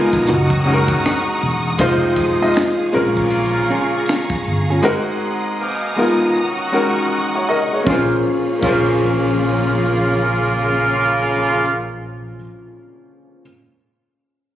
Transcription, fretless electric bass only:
0.14 A#1
0.29 F#1
1.43 E1
1.80 F1
2.43 muted fretless electric bass stroke
2.95 A#1
4.47 G1
7.88 A#1
8.64 A#1

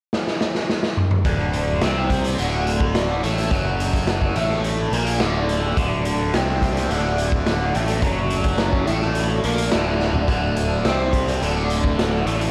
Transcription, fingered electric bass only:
1.25 D1
1.82 C2
2.39 D1
3.24 A1
3.50 F#1
4.36 A1
4.92 A#1
5.21 D1
5.77 D1
6.34 C2
6.90 D1
7.76 A1
8.02 F#1
8.88 A1
9.44 A#1
9.73 D1
10.28 D1
10.85 C2
11.42 D1
12.26 A1

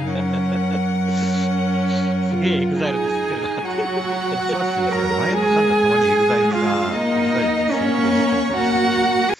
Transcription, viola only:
0.08 C#4
0.98 C#4
2.31 F4
2.77 D#4
3.65 F#3
4.50 F#3
5.32 G#3
6.11 G#3
6.93 A#3
7.71 A#3
8.55 A#3
9.30 A#3

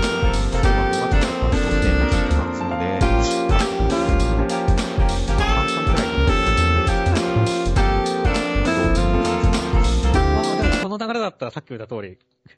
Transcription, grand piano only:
Already playing: F3 A#3 C4 G4 A4
0.63 F3 A#3 C4 A4
1.52 F3 A#3 C4 A4
2.00 F3 A#3 C4 A#4
2.42 C6
2.61 A5
2.71 F5
3.00 F3 A#3 C#4 G4
3.90 F3 A#3 C#4 G4
4.38 F3 A#3 C#4 G4
5.38 F3 A#3 C#4 G4
6.27 F3 A#3 C#4 G4
6.76 F3 A#3 C#4 G4
7.76 F3 A#3 C4 A4
8.65 F3 A#3 C4 A4
9.13 F3 A3 C4 A4
9.20 A#3
10.13 D3 F3 C4 E4

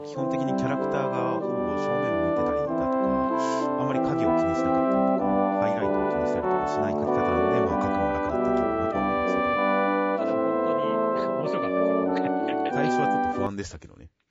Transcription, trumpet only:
0.15 C5
1.42 D5
2.68 C5
3.94 E5
5.20 D5
5.81 B4
6.42 A4
7.04 D5
7.67 B4
8.30 E5
8.93 D5
10.19 E5
10.80 E5
11.44 D5
12.06 F#5
12.70 G5
13.34 D5

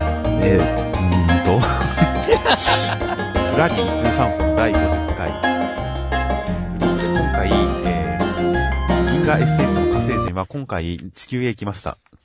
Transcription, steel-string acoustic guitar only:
0.24 G5
0.42 A#4
0.60 D#5
0.78 G5
0.95 G#5
1.12 A#5
1.29 G5
1.46 F5
1.63 G#5
1.81 G5
1.97 D#5
2.15 G5
2.32 G#5
2.83 G5
3.00 F5
3.18 G#4
3.35 C5
3.53 F5
3.69 G5
4.04 F5
4.22 D#5
6.47 F2
6.80 F3 G#3 C4 F4
7.15 C3
7.49 F3 G#3 C4 F4
7.67 C4 F4
7.84 F2
8.19 F3 G#3 C4 F4
8.36 C4 F4
8.53 C3
8.88 F3 G#3 C4 F4
9.24 D#3
9.58 D#3 G3 D#4 F4
9.76 D#4 F4
9.93 A#2

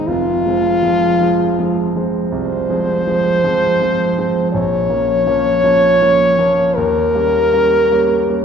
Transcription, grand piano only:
Already playing: D#3 G#3 C4
0.08 F1
0.46 F3 G#3 C4
0.83 F3 G#3 C4
1.21 F3 G#3 C4
1.59 F3 G#3 C4
1.96 F3 G#3 C4
2.32 C2
2.69 F3 G#3 C4
3.07 F3 G#3 C4
3.44 F3 G#3 C4
3.82 F3 G#3 C4
4.18 F3 G#3 C4
4.54 A#1
4.90 F3 A#3 C#4
5.27 F3 A#3 C#4
5.64 F3 A#3 C#4
6.02 F3 A#3 C#4
6.39 F3 A#3 C#4
6.77 D#2
7.15 G3 A#3 C#4
7.53 G3 A#3 C#4
7.91 G3 A#3 C#4
8.29 G3 A#3 C#4

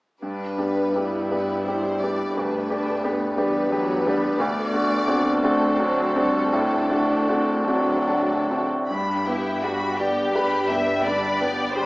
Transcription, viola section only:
0.23 G3 D4
0.58 B3
0.94 E4
2.34 A3 D4
2.68 D4
3.02 B3
3.36 G3 B3
3.70 F#3
4.05 G3
4.38 A3
5.42 A3 C4
5.79 F#3
6.16 G3
6.52 A3 D4
7.66 F#3 D4
8.89 G3 D4
9.25 B3 G4
9.63 G3 D4
9.98 B3 G4
10.34 G3 D4
10.70 B3 G4
11.06 G3 D4
11.41 B3 G4
11.77 G3 D4

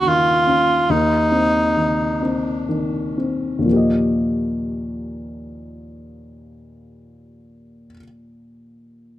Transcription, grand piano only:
Already playing: D#2 D#3 C#4
0.06 D#3
0.47 C#4
0.89 D#2
1.32 C4
1.77 D#3
2.22 C4
2.69 D#3
3.18 C4
3.59 D#2 A#2
3.66 F3 A#3
3.73 G4 D#5

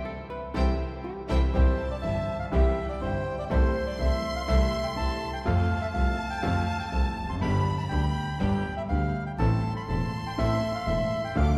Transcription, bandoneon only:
1.29 A4
1.54 C5
1.91 D5
2.02 E5
2.40 F5
2.52 E5
2.89 D5
3.02 C5
3.39 D5
3.51 C5
3.87 D5
4.00 E5
4.36 F5
4.48 E5
4.84 G5
4.97 A5
5.34 G5
5.46 F5
5.81 E5
5.94 F5
6.30 G5
6.42 F5
6.80 G5
6.93 A5
7.30 C6
7.42 B5
7.78 A5
7.89 G5
8.39 G5
8.77 E5
8.89 F5
9.26 G5
9.39 A5
9.76 B5
9.89 A5
10.27 G5
10.39 E5
10.75 F5
10.87 E5
11.25 G5
11.36 F5

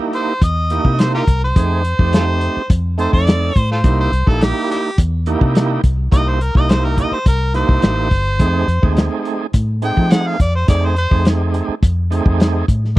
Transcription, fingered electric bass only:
0.42 E2
0.85 C3
1.27 C2
1.56 F2
1.99 F2
2.57 muted fingered electric bass stroke
2.70 F2
3.13 F2
3.56 A2
3.84 C2
4.12 C2
4.27 A#1
4.98 E2
5.41 C3
5.84 C2
6.12 C2
6.55 C2
7.11 muted fingered electric bass stroke
7.26 C2
7.69 C2
7.83 A1
8.11 G1
8.39 F2
8.68 F2
8.83 D#2
9.54 A2
9.97 F3
10.40 F2
10.68 F2
11.12 F2
11.68 muted fingered electric bass stroke
11.83 F2
12.26 F2
12.69 A2

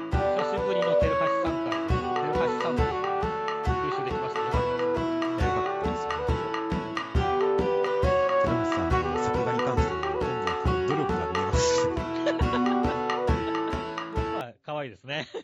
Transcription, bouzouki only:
Already playing: A2 E3 C#4 E4
0.12 G2 D3 B3 D4
0.55 G2 D3 B3 D4
0.81 G2 D3 B3 D4
1.00 A2 E3 C#4 E4
1.44 A2 E3 C#4 E4
1.71 A2 E3 C#4 E4
1.88 B2 D3 B3 F#4
2.33 B2 D3 B3 F#4
2.58 B2 D3 B3 F#4
2.76 A2 D3 A3 F#4
3.21 A2 D3 A3 F#4
3.64 A2 D3 A3 F#4
4.07 A2 D3 A3 F#4
4.33 A2 D3 A3 F#4
4.51 B2 E3 A3 E4
4.95 B2 E3 A3 E4
5.22 B2 E3 A3 E4
5.38 A2 D3 A3 F#4
5.83 A2 D3 A3 F#4
6.09 A2 D3 A3 F#4
6.27 A2 E3 C#4 E4
6.70 A2 E3 C#4 E4
6.95 A2 E3 C#4 E4
7.15 G2 D3 B3 G4
7.58 G2 D3 B3 G4
7.84 G2 D3 B3 G4
8.02 A#2 E3 C#4 F#4
8.46 A#2 E3 C#4 F#4
8.71 A#2 E3 C#4 F#4
8.90 B2 D3 B3 F#4
9.34 B2 D3 B3 F#4
9.77 A2 F#3 C#4 F#4
10.20 A2 F#3 C#4 F#4
10.47 A2 F#3 C#4 F#4
10.66 A2 F#3 C#4 F#4
11.09 A2 F#3 C#4 F#4
11.35 A2 F#3 C#4 F#4
11.53 B2 E3 A3 E4
11.97 B2 E3 A3 E4
12.42 B2 D3 B3 F#4
12.83 B2 D3 B3 F#4
13.27 A2 E3 C#4 E4
13.70 A2 E3 C#4 E4
14.16 A2 E3 C#4 E4

